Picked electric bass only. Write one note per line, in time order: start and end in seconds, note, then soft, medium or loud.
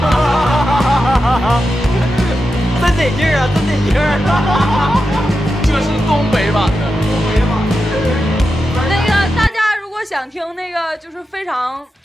0.12 0.40 B1 loud
0.46 0.74 B1 loud
0.80 1.09 B1 medium
1.15 1.43 B1 medium
1.49 1.78 B1 loud
1.84 2.12 B1 loud
2.18 2.47 B1 loud
2.53 2.89 B1 loud
2.87 3.16 G#1 loud
3.22 3.50 G#1 loud
3.56 3.85 G#1 loud
3.91 4.19 G#1 medium
4.25 4.54 G#1 loud
4.60 4.88 G#1 medium
4.95 5.23 G#1 medium
5.28 5.57 G#1 medium
5.64 5.92 A1 loud
5.98 6.26 A1 loud
6.33 6.61 A1 medium
6.67 6.95 A1 loud
7.01 7.30 A1 loud
7.37 7.65 A1 medium
7.70 7.99 A1 loud
8.04 8.33 D#2 medium
8.40 8.68 E1 loud
8.75 9.03 E1 medium
9.09 9.37 E1 loud
9.43 9.47 E1 medium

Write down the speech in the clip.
真得劲儿啊，真得劲儿啊！这是东北版的。东北版的，那个大家如果想听那个就是非常